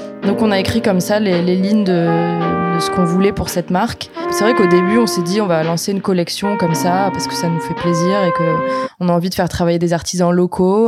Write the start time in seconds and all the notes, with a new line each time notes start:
Already playing: F1 G#3 C4 D#4 F4 G4 G#4 C5 D5
0.00 D#5
0.22 A#1 G#3 B3 D4, brush sweep, snare
0.27 F4 A#4
1.31 B4, brush sweep, snare, hi-hat pedal
1.61 D5
1.67 F2
1.87 F5
2.04 A#2 G#4
2.16 G5
2.38 D#2 D4 G4, brush sweep, snare
2.42 G3 D#4 F4 A#4
3.46 brush sweep, snare, hi-hat pedal
3.84 F2
4.16 D4 E4
4.20 E2 F4 G4
4.55 A#1, brush sweep, snare
5.62 brush sweep, snare, hi-hat pedal
6.43 A#4
6.70 C2 G3 C4 C#4 E4 A#4, brush sweep, snare
7.76 brush sweep, snare, hi-hat pedal
7.81 C5
8.13 E2
8.49 C#2 C4 G4
8.83 G1, brush sweep